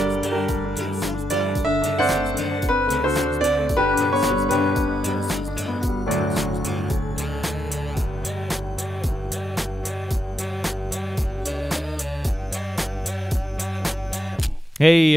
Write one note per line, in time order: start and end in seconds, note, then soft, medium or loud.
0.00 0.30 D3 medium
0.00 0.24 G3 medium
0.00 0.14 D4 medium
0.00 0.33 G4 medium
0.00 0.31 A#4 loud
0.00 0.30 D5 loud
0.14 0.31 D4 medium
0.31 0.96 D3 medium
0.31 0.63 D4 medium
0.31 0.95 G4 medium
0.31 0.98 A#4 medium
0.49 0.75 G3 medium
0.65 0.91 D4 medium
0.81 1.08 G3 medium
0.98 1.63 D3 medium
1.14 1.41 D4 medium
1.30 1.58 G3 medium
1.30 1.65 D5 loud
1.48 1.65 D4 medium
1.65 2.32 D3 medium
1.65 1.99 E5 loud
1.82 2.10 D4 medium
1.99 2.27 C4 medium
1.99 2.65 C5 medium
1.99 2.65 D5 loud
1.99 2.68 F#5 loud
2.17 2.44 A3 medium
2.34 3.03 D3 medium
2.51 2.79 D4 medium
2.69 2.97 C4 medium
2.69 3.04 B4 loud
2.87 3.15 A3 medium
3.04 3.73 D3 medium
3.04 3.37 F#4 medium
3.04 3.37 A4 medium
3.04 3.39 C5 loud
3.23 3.51 D4 medium
3.41 3.69 C4 medium
3.41 3.76 D5 loud
3.59 3.76 A3 medium
3.77 4.48 D3 medium
3.77 3.92 D4 medium
3.77 4.10 G4 medium
3.77 4.12 B4 loud
3.94 4.23 D4 medium
4.13 4.42 B3 medium
4.13 4.49 C#5 loud
4.30 4.60 G3 medium
4.49 5.26 D3 medium
4.49 4.67 D4 medium
4.49 5.23 G4 medium
4.49 5.26 B4 loud
4.68 4.99 D4 medium
4.87 5.19 B3 medium
5.07 5.38 G3 medium
5.27 6.06 D3 medium
5.48 5.80 D4 medium
5.68 6.00 B3 medium
5.88 6.08 G3 medium
6.07 10.11 D2 medium
6.07 10.10 A2 medium
6.07 10.11 F#3 medium
6.07 10.11 A3 medium
6.07 10.11 D4 medium
6.07 10.11 F#4 medium
6.07 10.11 D5 medium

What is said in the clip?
who's back? Guess who's back? Guess who's back? Guess who's back? Guess who's back? Guess who's back? Guess who's Hey,